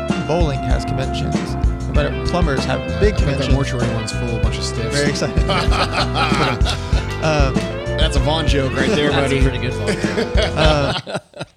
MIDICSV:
0, 0, Header, 1, 5, 480
1, 0, Start_track
1, 0, Key_signature, 0, "major"
1, 0, Tempo, 621762
1, 1505, Time_signature, 4, 2, 24, 8
1, 8423, End_track
2, 0, Start_track
2, 0, Title_t, "Electric slide guitar"
2, 0, Program_c, 0, 29
2, 0, Note_on_c, 0, 76, 91
2, 79, Note_off_c, 0, 76, 0
2, 82, Note_on_c, 0, 77, 77
2, 1243, Note_off_c, 0, 77, 0
2, 1511, Note_on_c, 0, 69, 76
2, 1632, Note_off_c, 0, 69, 0
2, 1635, Note_on_c, 0, 67, 87
2, 1995, Note_on_c, 0, 76, 92
2, 2001, Note_off_c, 0, 67, 0
2, 2034, Note_off_c, 0, 76, 0
2, 2113, Note_on_c, 0, 72, 81
2, 2459, Note_off_c, 0, 72, 0
2, 2468, Note_on_c, 0, 72, 83
2, 2588, Note_on_c, 0, 74, 86
2, 2590, Note_off_c, 0, 72, 0
2, 2951, Note_off_c, 0, 74, 0
2, 2954, Note_on_c, 0, 72, 74
2, 3073, Note_off_c, 0, 72, 0
2, 3076, Note_on_c, 0, 71, 78
2, 3440, Note_on_c, 0, 67, 80
2, 3441, Note_off_c, 0, 71, 0
2, 3680, Note_off_c, 0, 67, 0
2, 3683, Note_on_c, 0, 69, 79
2, 3921, Note_off_c, 0, 69, 0
2, 3924, Note_on_c, 0, 67, 70
2, 5084, Note_off_c, 0, 67, 0
2, 5356, Note_on_c, 0, 69, 83
2, 5395, Note_off_c, 0, 69, 0
2, 5479, Note_on_c, 0, 67, 96
2, 5837, Note_on_c, 0, 76, 98
2, 5843, Note_off_c, 0, 67, 0
2, 5955, Note_off_c, 0, 76, 0
2, 5965, Note_on_c, 0, 74, 91
2, 6306, Note_off_c, 0, 74, 0
2, 6316, Note_on_c, 0, 74, 82
2, 6679, Note_on_c, 0, 67, 76
2, 6681, Note_off_c, 0, 74, 0
2, 7038, Note_off_c, 0, 67, 0
2, 7041, Note_on_c, 0, 69, 81
2, 7156, Note_off_c, 0, 69, 0
2, 7158, Note_on_c, 0, 71, 72
2, 8423, Note_off_c, 0, 71, 0
2, 8423, End_track
3, 0, Start_track
3, 0, Title_t, "Clean electric guitar"
3, 0, Program_c, 1, 27
3, 61, Note_on_c, 1, 50, 48
3, 74, Note_on_c, 1, 57, 53
3, 80, Note_on_c, 1, 60, 48
3, 85, Note_on_c, 1, 65, 58
3, 293, Note_off_c, 1, 65, 0
3, 302, Note_on_c, 1, 65, 52
3, 303, Note_off_c, 1, 50, 0
3, 307, Note_off_c, 1, 60, 0
3, 309, Note_off_c, 1, 57, 0
3, 316, Note_on_c, 1, 60, 41
3, 327, Note_on_c, 1, 57, 36
3, 544, Note_off_c, 1, 65, 0
3, 545, Note_off_c, 1, 57, 0
3, 551, Note_off_c, 1, 60, 0
3, 551, Note_on_c, 1, 50, 69
3, 555, Note_on_c, 1, 57, 75
3, 564, Note_on_c, 1, 60, 72
3, 568, Note_on_c, 1, 65, 86
3, 775, Note_off_c, 1, 65, 0
3, 785, Note_on_c, 1, 65, 52
3, 788, Note_off_c, 1, 50, 0
3, 790, Note_off_c, 1, 57, 0
3, 791, Note_off_c, 1, 60, 0
3, 801, Note_on_c, 1, 60, 46
3, 811, Note_on_c, 1, 57, 38
3, 1025, Note_off_c, 1, 65, 0
3, 1025, Note_on_c, 1, 50, 67
3, 1027, Note_off_c, 1, 57, 0
3, 1033, Note_off_c, 1, 60, 0
3, 1036, Note_on_c, 1, 57, 65
3, 1045, Note_on_c, 1, 60, 63
3, 1049, Note_on_c, 1, 65, 78
3, 1263, Note_off_c, 1, 65, 0
3, 1265, Note_off_c, 1, 50, 0
3, 1271, Note_off_c, 1, 57, 0
3, 1272, Note_on_c, 1, 65, 50
3, 1275, Note_off_c, 1, 60, 0
3, 1285, Note_on_c, 1, 60, 46
3, 1298, Note_on_c, 1, 57, 52
3, 1509, Note_off_c, 1, 65, 0
3, 1512, Note_on_c, 1, 48, 62
3, 1514, Note_off_c, 1, 57, 0
3, 1515, Note_off_c, 1, 60, 0
3, 1517, Note_on_c, 1, 55, 64
3, 1521, Note_on_c, 1, 59, 74
3, 1528, Note_on_c, 1, 64, 70
3, 1738, Note_off_c, 1, 64, 0
3, 1747, Note_on_c, 1, 64, 45
3, 1748, Note_off_c, 1, 48, 0
3, 1751, Note_off_c, 1, 55, 0
3, 1753, Note_off_c, 1, 59, 0
3, 1763, Note_on_c, 1, 59, 43
3, 1774, Note_on_c, 1, 55, 40
3, 1985, Note_off_c, 1, 55, 0
3, 1985, Note_on_c, 1, 48, 46
3, 1986, Note_off_c, 1, 64, 0
3, 1994, Note_off_c, 1, 59, 0
3, 1994, Note_on_c, 1, 55, 58
3, 2003, Note_on_c, 1, 59, 55
3, 2011, Note_on_c, 1, 64, 54
3, 2214, Note_off_c, 1, 64, 0
3, 2223, Note_on_c, 1, 64, 46
3, 2225, Note_off_c, 1, 48, 0
3, 2230, Note_off_c, 1, 55, 0
3, 2234, Note_off_c, 1, 59, 0
3, 2246, Note_on_c, 1, 55, 39
3, 2460, Note_off_c, 1, 55, 0
3, 2464, Note_off_c, 1, 64, 0
3, 2464, Note_on_c, 1, 48, 67
3, 2469, Note_on_c, 1, 55, 71
3, 2476, Note_on_c, 1, 59, 76
3, 2482, Note_on_c, 1, 64, 72
3, 2699, Note_off_c, 1, 64, 0
3, 2704, Note_off_c, 1, 48, 0
3, 2707, Note_off_c, 1, 55, 0
3, 2708, Note_on_c, 1, 64, 45
3, 2711, Note_off_c, 1, 59, 0
3, 2723, Note_on_c, 1, 59, 46
3, 2733, Note_on_c, 1, 55, 36
3, 2944, Note_off_c, 1, 55, 0
3, 2947, Note_off_c, 1, 64, 0
3, 2952, Note_off_c, 1, 59, 0
3, 2953, Note_on_c, 1, 55, 63
3, 2961, Note_on_c, 1, 59, 63
3, 2966, Note_on_c, 1, 64, 66
3, 3168, Note_off_c, 1, 64, 0
3, 3177, Note_on_c, 1, 64, 55
3, 3180, Note_off_c, 1, 59, 0
3, 3189, Note_off_c, 1, 55, 0
3, 3189, Note_on_c, 1, 59, 47
3, 3201, Note_on_c, 1, 55, 42
3, 3421, Note_off_c, 1, 64, 0
3, 3424, Note_off_c, 1, 55, 0
3, 3424, Note_on_c, 1, 48, 61
3, 3427, Note_off_c, 1, 59, 0
3, 3433, Note_on_c, 1, 55, 70
3, 3437, Note_on_c, 1, 59, 72
3, 3443, Note_on_c, 1, 64, 77
3, 3651, Note_off_c, 1, 64, 0
3, 3661, Note_on_c, 1, 64, 46
3, 3664, Note_off_c, 1, 59, 0
3, 3665, Note_off_c, 1, 48, 0
3, 3669, Note_off_c, 1, 55, 0
3, 3673, Note_on_c, 1, 59, 41
3, 3682, Note_on_c, 1, 55, 37
3, 3895, Note_on_c, 1, 48, 51
3, 3897, Note_off_c, 1, 55, 0
3, 3902, Note_off_c, 1, 59, 0
3, 3903, Note_off_c, 1, 64, 0
3, 3906, Note_on_c, 1, 55, 48
3, 3911, Note_on_c, 1, 59, 60
3, 3919, Note_on_c, 1, 64, 61
3, 4128, Note_off_c, 1, 64, 0
3, 4138, Note_on_c, 1, 64, 43
3, 4140, Note_off_c, 1, 48, 0
3, 4143, Note_off_c, 1, 59, 0
3, 4146, Note_off_c, 1, 55, 0
3, 4152, Note_on_c, 1, 59, 44
3, 4163, Note_on_c, 1, 55, 39
3, 4377, Note_off_c, 1, 55, 0
3, 4380, Note_on_c, 1, 48, 66
3, 4382, Note_off_c, 1, 59, 0
3, 4382, Note_off_c, 1, 64, 0
3, 4386, Note_on_c, 1, 55, 68
3, 4391, Note_on_c, 1, 59, 68
3, 4397, Note_on_c, 1, 64, 71
3, 4608, Note_off_c, 1, 64, 0
3, 4617, Note_on_c, 1, 64, 51
3, 4621, Note_off_c, 1, 59, 0
3, 4623, Note_off_c, 1, 48, 0
3, 4626, Note_off_c, 1, 55, 0
3, 4631, Note_on_c, 1, 59, 48
3, 4643, Note_on_c, 1, 55, 37
3, 4854, Note_off_c, 1, 55, 0
3, 4861, Note_off_c, 1, 59, 0
3, 4861, Note_off_c, 1, 64, 0
3, 4863, Note_on_c, 1, 55, 70
3, 4870, Note_on_c, 1, 59, 64
3, 4879, Note_on_c, 1, 64, 75
3, 5092, Note_off_c, 1, 64, 0
3, 5101, Note_on_c, 1, 64, 54
3, 5104, Note_off_c, 1, 55, 0
3, 5105, Note_off_c, 1, 59, 0
3, 5115, Note_on_c, 1, 59, 55
3, 5125, Note_on_c, 1, 55, 48
3, 5327, Note_off_c, 1, 55, 0
3, 5336, Note_off_c, 1, 59, 0
3, 5336, Note_on_c, 1, 55, 65
3, 5343, Note_off_c, 1, 64, 0
3, 5346, Note_on_c, 1, 59, 67
3, 5351, Note_on_c, 1, 65, 80
3, 5354, Note_on_c, 1, 69, 79
3, 5567, Note_off_c, 1, 69, 0
3, 5576, Note_on_c, 1, 69, 48
3, 5581, Note_off_c, 1, 55, 0
3, 5583, Note_off_c, 1, 65, 0
3, 5586, Note_off_c, 1, 59, 0
3, 5592, Note_on_c, 1, 65, 39
3, 5603, Note_on_c, 1, 59, 41
3, 5815, Note_off_c, 1, 59, 0
3, 5815, Note_on_c, 1, 55, 48
3, 5821, Note_off_c, 1, 65, 0
3, 5821, Note_off_c, 1, 69, 0
3, 5824, Note_on_c, 1, 59, 55
3, 5831, Note_on_c, 1, 65, 57
3, 5838, Note_on_c, 1, 69, 60
3, 6048, Note_off_c, 1, 69, 0
3, 6058, Note_on_c, 1, 69, 50
3, 6061, Note_off_c, 1, 55, 0
3, 6062, Note_off_c, 1, 65, 0
3, 6065, Note_off_c, 1, 59, 0
3, 6071, Note_on_c, 1, 65, 43
3, 6081, Note_on_c, 1, 59, 36
3, 6296, Note_on_c, 1, 55, 67
3, 6298, Note_off_c, 1, 59, 0
3, 6301, Note_off_c, 1, 65, 0
3, 6302, Note_off_c, 1, 69, 0
3, 6307, Note_on_c, 1, 59, 70
3, 6310, Note_on_c, 1, 65, 73
3, 6314, Note_on_c, 1, 69, 73
3, 6521, Note_off_c, 1, 69, 0
3, 6530, Note_on_c, 1, 69, 47
3, 6533, Note_off_c, 1, 65, 0
3, 6541, Note_off_c, 1, 55, 0
3, 6543, Note_on_c, 1, 65, 46
3, 6546, Note_off_c, 1, 59, 0
3, 6554, Note_on_c, 1, 59, 43
3, 6776, Note_off_c, 1, 59, 0
3, 6776, Note_on_c, 1, 55, 54
3, 6778, Note_off_c, 1, 69, 0
3, 6784, Note_off_c, 1, 65, 0
3, 6786, Note_on_c, 1, 59, 62
3, 6794, Note_on_c, 1, 65, 55
3, 6800, Note_on_c, 1, 69, 67
3, 7006, Note_off_c, 1, 69, 0
3, 7015, Note_on_c, 1, 69, 52
3, 7019, Note_off_c, 1, 65, 0
3, 7021, Note_off_c, 1, 55, 0
3, 7025, Note_off_c, 1, 59, 0
3, 7029, Note_on_c, 1, 65, 44
3, 7040, Note_on_c, 1, 59, 48
3, 7255, Note_off_c, 1, 59, 0
3, 7258, Note_on_c, 1, 55, 64
3, 7260, Note_off_c, 1, 69, 0
3, 7261, Note_off_c, 1, 65, 0
3, 7265, Note_on_c, 1, 59, 75
3, 7271, Note_on_c, 1, 65, 80
3, 7277, Note_on_c, 1, 69, 77
3, 7485, Note_off_c, 1, 69, 0
3, 7494, Note_on_c, 1, 69, 45
3, 7502, Note_off_c, 1, 55, 0
3, 7503, Note_off_c, 1, 65, 0
3, 7505, Note_off_c, 1, 59, 0
3, 7512, Note_on_c, 1, 65, 42
3, 7523, Note_on_c, 1, 59, 39
3, 7734, Note_on_c, 1, 55, 53
3, 7739, Note_off_c, 1, 59, 0
3, 7740, Note_off_c, 1, 69, 0
3, 7744, Note_off_c, 1, 65, 0
3, 7748, Note_on_c, 1, 59, 65
3, 7753, Note_on_c, 1, 65, 59
3, 7762, Note_on_c, 1, 69, 64
3, 7965, Note_off_c, 1, 69, 0
3, 7974, Note_on_c, 1, 69, 57
3, 7979, Note_off_c, 1, 55, 0
3, 7979, Note_off_c, 1, 65, 0
3, 7986, Note_off_c, 1, 59, 0
3, 7988, Note_on_c, 1, 65, 52
3, 8001, Note_on_c, 1, 59, 48
3, 8213, Note_off_c, 1, 59, 0
3, 8217, Note_on_c, 1, 55, 85
3, 8219, Note_off_c, 1, 69, 0
3, 8222, Note_off_c, 1, 65, 0
3, 8222, Note_on_c, 1, 59, 83
3, 8231, Note_on_c, 1, 65, 83
3, 8234, Note_on_c, 1, 69, 88
3, 8423, Note_off_c, 1, 55, 0
3, 8423, Note_off_c, 1, 59, 0
3, 8423, Note_off_c, 1, 65, 0
3, 8423, Note_off_c, 1, 69, 0
3, 8423, End_track
4, 0, Start_track
4, 0, Title_t, "Fingered electric bass"
4, 0, Program_c, 2, 33
4, 0, Note_on_c, 2, 38, 81
4, 276, Note_off_c, 2, 38, 0
4, 314, Note_on_c, 2, 35, 72
4, 502, Note_off_c, 2, 35, 0
4, 673, Note_on_c, 2, 33, 82
4, 766, Note_off_c, 2, 33, 0
4, 793, Note_on_c, 2, 36, 74
4, 886, Note_off_c, 2, 36, 0
4, 908, Note_on_c, 2, 38, 75
4, 1003, Note_off_c, 2, 38, 0
4, 1148, Note_on_c, 2, 36, 77
4, 1243, Note_off_c, 2, 36, 0
4, 1265, Note_on_c, 2, 33, 80
4, 1361, Note_off_c, 2, 33, 0
4, 1389, Note_on_c, 2, 35, 83
4, 1483, Note_off_c, 2, 35, 0
4, 1511, Note_on_c, 2, 36, 83
4, 1796, Note_off_c, 2, 36, 0
4, 1869, Note_on_c, 2, 38, 81
4, 2155, Note_off_c, 2, 38, 0
4, 2225, Note_on_c, 2, 40, 85
4, 2417, Note_off_c, 2, 40, 0
4, 2464, Note_on_c, 2, 40, 89
4, 2656, Note_off_c, 2, 40, 0
4, 2706, Note_on_c, 2, 35, 79
4, 3090, Note_off_c, 2, 35, 0
4, 3189, Note_on_c, 2, 35, 72
4, 3380, Note_off_c, 2, 35, 0
4, 3425, Note_on_c, 2, 36, 97
4, 4114, Note_off_c, 2, 36, 0
4, 4152, Note_on_c, 2, 33, 78
4, 4341, Note_off_c, 2, 33, 0
4, 4385, Note_on_c, 2, 31, 80
4, 4577, Note_off_c, 2, 31, 0
4, 4626, Note_on_c, 2, 35, 86
4, 5010, Note_off_c, 2, 35, 0
4, 5103, Note_on_c, 2, 29, 85
4, 5296, Note_off_c, 2, 29, 0
4, 5350, Note_on_c, 2, 31, 87
4, 5636, Note_off_c, 2, 31, 0
4, 5712, Note_on_c, 2, 33, 77
4, 5997, Note_off_c, 2, 33, 0
4, 6070, Note_on_c, 2, 35, 76
4, 6260, Note_off_c, 2, 35, 0
4, 6304, Note_on_c, 2, 35, 86
4, 6497, Note_off_c, 2, 35, 0
4, 6548, Note_on_c, 2, 29, 84
4, 6931, Note_off_c, 2, 29, 0
4, 7029, Note_on_c, 2, 29, 74
4, 7219, Note_off_c, 2, 29, 0
4, 7268, Note_on_c, 2, 31, 93
4, 7955, Note_off_c, 2, 31, 0
4, 7993, Note_on_c, 2, 29, 76
4, 8181, Note_off_c, 2, 29, 0
4, 8224, Note_on_c, 2, 28, 81
4, 8416, Note_off_c, 2, 28, 0
4, 8423, End_track
5, 0, Start_track
5, 0, Title_t, "Drums"
5, 65, Note_on_c, 9, 42, 82
5, 76, Note_on_c, 9, 38, 99
5, 142, Note_off_c, 9, 42, 0
5, 153, Note_off_c, 9, 38, 0
5, 192, Note_on_c, 9, 42, 32
5, 269, Note_off_c, 9, 42, 0
5, 309, Note_on_c, 9, 42, 53
5, 313, Note_on_c, 9, 36, 86
5, 386, Note_off_c, 9, 42, 0
5, 390, Note_off_c, 9, 36, 0
5, 424, Note_on_c, 9, 42, 49
5, 501, Note_off_c, 9, 42, 0
5, 537, Note_on_c, 9, 42, 73
5, 546, Note_on_c, 9, 36, 81
5, 615, Note_off_c, 9, 42, 0
5, 624, Note_off_c, 9, 36, 0
5, 788, Note_on_c, 9, 42, 62
5, 866, Note_off_c, 9, 42, 0
5, 904, Note_on_c, 9, 42, 45
5, 981, Note_off_c, 9, 42, 0
5, 1017, Note_on_c, 9, 42, 68
5, 1038, Note_on_c, 9, 38, 101
5, 1094, Note_off_c, 9, 42, 0
5, 1115, Note_off_c, 9, 38, 0
5, 1263, Note_on_c, 9, 36, 88
5, 1264, Note_on_c, 9, 42, 56
5, 1340, Note_off_c, 9, 36, 0
5, 1341, Note_off_c, 9, 42, 0
5, 1389, Note_on_c, 9, 42, 53
5, 1466, Note_off_c, 9, 42, 0
5, 1506, Note_on_c, 9, 42, 78
5, 1508, Note_on_c, 9, 36, 95
5, 1583, Note_off_c, 9, 42, 0
5, 1585, Note_off_c, 9, 36, 0
5, 1740, Note_on_c, 9, 42, 73
5, 1818, Note_off_c, 9, 42, 0
5, 1867, Note_on_c, 9, 36, 86
5, 1869, Note_on_c, 9, 42, 46
5, 1873, Note_on_c, 9, 38, 30
5, 1945, Note_off_c, 9, 36, 0
5, 1946, Note_off_c, 9, 42, 0
5, 1950, Note_off_c, 9, 38, 0
5, 1982, Note_on_c, 9, 42, 84
5, 1993, Note_on_c, 9, 38, 101
5, 2059, Note_off_c, 9, 42, 0
5, 2070, Note_off_c, 9, 38, 0
5, 2224, Note_on_c, 9, 42, 52
5, 2301, Note_off_c, 9, 42, 0
5, 2341, Note_on_c, 9, 42, 51
5, 2344, Note_on_c, 9, 36, 93
5, 2418, Note_off_c, 9, 42, 0
5, 2421, Note_off_c, 9, 36, 0
5, 2451, Note_on_c, 9, 42, 71
5, 2462, Note_on_c, 9, 36, 90
5, 2528, Note_off_c, 9, 42, 0
5, 2539, Note_off_c, 9, 36, 0
5, 2580, Note_on_c, 9, 42, 33
5, 2658, Note_off_c, 9, 42, 0
5, 2699, Note_on_c, 9, 42, 68
5, 2704, Note_on_c, 9, 36, 91
5, 2777, Note_off_c, 9, 42, 0
5, 2781, Note_off_c, 9, 36, 0
5, 2818, Note_on_c, 9, 42, 42
5, 2895, Note_off_c, 9, 42, 0
5, 2928, Note_on_c, 9, 42, 79
5, 2949, Note_on_c, 9, 38, 100
5, 3005, Note_off_c, 9, 42, 0
5, 3026, Note_off_c, 9, 38, 0
5, 3177, Note_on_c, 9, 42, 66
5, 3254, Note_off_c, 9, 42, 0
5, 3298, Note_on_c, 9, 42, 51
5, 3375, Note_off_c, 9, 42, 0
5, 3421, Note_on_c, 9, 42, 65
5, 3424, Note_on_c, 9, 36, 99
5, 3499, Note_off_c, 9, 42, 0
5, 3501, Note_off_c, 9, 36, 0
5, 3547, Note_on_c, 9, 42, 35
5, 3624, Note_off_c, 9, 42, 0
5, 3656, Note_on_c, 9, 42, 63
5, 3733, Note_off_c, 9, 42, 0
5, 3789, Note_on_c, 9, 42, 46
5, 3793, Note_on_c, 9, 38, 30
5, 3866, Note_off_c, 9, 42, 0
5, 3870, Note_off_c, 9, 38, 0
5, 3901, Note_on_c, 9, 42, 75
5, 3912, Note_on_c, 9, 38, 105
5, 3978, Note_off_c, 9, 42, 0
5, 3989, Note_off_c, 9, 38, 0
5, 4027, Note_on_c, 9, 42, 32
5, 4104, Note_off_c, 9, 42, 0
5, 4143, Note_on_c, 9, 42, 59
5, 4150, Note_on_c, 9, 36, 88
5, 4221, Note_off_c, 9, 42, 0
5, 4227, Note_off_c, 9, 36, 0
5, 4263, Note_on_c, 9, 42, 49
5, 4340, Note_off_c, 9, 42, 0
5, 4373, Note_on_c, 9, 42, 72
5, 4383, Note_on_c, 9, 36, 77
5, 4450, Note_off_c, 9, 42, 0
5, 4461, Note_off_c, 9, 36, 0
5, 4625, Note_on_c, 9, 42, 68
5, 4702, Note_off_c, 9, 42, 0
5, 4743, Note_on_c, 9, 42, 41
5, 4820, Note_off_c, 9, 42, 0
5, 4855, Note_on_c, 9, 42, 72
5, 4876, Note_on_c, 9, 38, 94
5, 4932, Note_off_c, 9, 42, 0
5, 4953, Note_off_c, 9, 38, 0
5, 5102, Note_on_c, 9, 36, 93
5, 5103, Note_on_c, 9, 42, 67
5, 5179, Note_off_c, 9, 36, 0
5, 5180, Note_off_c, 9, 42, 0
5, 5226, Note_on_c, 9, 42, 52
5, 5303, Note_off_c, 9, 42, 0
5, 5347, Note_on_c, 9, 42, 82
5, 5348, Note_on_c, 9, 36, 100
5, 5424, Note_off_c, 9, 42, 0
5, 5425, Note_off_c, 9, 36, 0
5, 5581, Note_on_c, 9, 42, 70
5, 5658, Note_off_c, 9, 42, 0
5, 5710, Note_on_c, 9, 36, 91
5, 5715, Note_on_c, 9, 42, 49
5, 5719, Note_on_c, 9, 38, 30
5, 5787, Note_off_c, 9, 36, 0
5, 5793, Note_off_c, 9, 42, 0
5, 5796, Note_off_c, 9, 38, 0
5, 5825, Note_on_c, 9, 42, 78
5, 5836, Note_on_c, 9, 38, 120
5, 5902, Note_off_c, 9, 42, 0
5, 5914, Note_off_c, 9, 38, 0
5, 6066, Note_on_c, 9, 42, 62
5, 6143, Note_off_c, 9, 42, 0
5, 6182, Note_on_c, 9, 42, 50
5, 6186, Note_on_c, 9, 36, 85
5, 6260, Note_off_c, 9, 42, 0
5, 6263, Note_off_c, 9, 36, 0
5, 6294, Note_on_c, 9, 42, 76
5, 6305, Note_on_c, 9, 36, 91
5, 6371, Note_off_c, 9, 42, 0
5, 6382, Note_off_c, 9, 36, 0
5, 6545, Note_on_c, 9, 42, 75
5, 6547, Note_on_c, 9, 36, 84
5, 6622, Note_off_c, 9, 42, 0
5, 6624, Note_off_c, 9, 36, 0
5, 6662, Note_on_c, 9, 42, 43
5, 6740, Note_off_c, 9, 42, 0
5, 6776, Note_on_c, 9, 42, 73
5, 6797, Note_on_c, 9, 38, 90
5, 6853, Note_off_c, 9, 42, 0
5, 6874, Note_off_c, 9, 38, 0
5, 7023, Note_on_c, 9, 42, 67
5, 7100, Note_off_c, 9, 42, 0
5, 7148, Note_on_c, 9, 42, 51
5, 7225, Note_off_c, 9, 42, 0
5, 7266, Note_on_c, 9, 42, 65
5, 7267, Note_on_c, 9, 36, 86
5, 7343, Note_off_c, 9, 42, 0
5, 7344, Note_off_c, 9, 36, 0
5, 7389, Note_on_c, 9, 42, 30
5, 7466, Note_off_c, 9, 42, 0
5, 7499, Note_on_c, 9, 42, 62
5, 7576, Note_off_c, 9, 42, 0
5, 7628, Note_on_c, 9, 42, 48
5, 7632, Note_on_c, 9, 38, 33
5, 7705, Note_off_c, 9, 42, 0
5, 7709, Note_off_c, 9, 38, 0
5, 7740, Note_on_c, 9, 42, 78
5, 7751, Note_on_c, 9, 38, 116
5, 7817, Note_off_c, 9, 42, 0
5, 7829, Note_off_c, 9, 38, 0
5, 7985, Note_on_c, 9, 42, 60
5, 7991, Note_on_c, 9, 36, 95
5, 8063, Note_off_c, 9, 42, 0
5, 8068, Note_off_c, 9, 36, 0
5, 8104, Note_on_c, 9, 42, 47
5, 8181, Note_off_c, 9, 42, 0
5, 8213, Note_on_c, 9, 42, 71
5, 8222, Note_on_c, 9, 36, 86
5, 8290, Note_off_c, 9, 42, 0
5, 8299, Note_off_c, 9, 36, 0
5, 8423, End_track
0, 0, End_of_file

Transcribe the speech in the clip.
bowling has conventions, no matter plumbers have I- big I, conventions. bet that mortuary one's full of a bunch of stiffs. Very excited. Um, That's a Vaughn joke right there, That's buddy. a pretty good Vaughn joke. Uh,